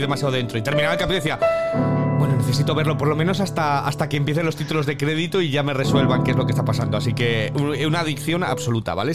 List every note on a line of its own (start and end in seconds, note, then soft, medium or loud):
0.00 1.74 G2 medium
0.00 1.74 F3 soft
0.00 1.74 G3 soft
0.00 1.75 A3 soft
0.00 1.74 B3 soft
0.00 1.75 D4 soft
0.00 1.75 F4 soft
0.00 1.75 G4 medium
0.00 0.35 E5 medium
0.00 1.77 F5 medium
0.72 1.43 D5 medium
1.42 3.44 E5 loud
1.73 5.81 D2 medium
1.73 5.83 A2 medium
1.73 5.85 F#3 medium
1.73 5.87 B3 medium
1.77 5.89 C4 medium
1.77 5.90 E4 medium
5.82 8.68 D2 medium
5.82 8.68 A2 medium
5.86 8.68 F#3 medium
5.86 8.68 B3 medium
5.91 8.68 C4 soft
5.91 8.68 E4 medium
8.46 8.68 B4 soft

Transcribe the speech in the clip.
demasiado dentro. Y terminaba el capítulo y decía, bueno, necesito verlo por lo menos hasta, hasta que empiecen los títulos de crédito y ya me resuelvan qué es lo que está pasando. Así que una adicción absoluta, ¿vale?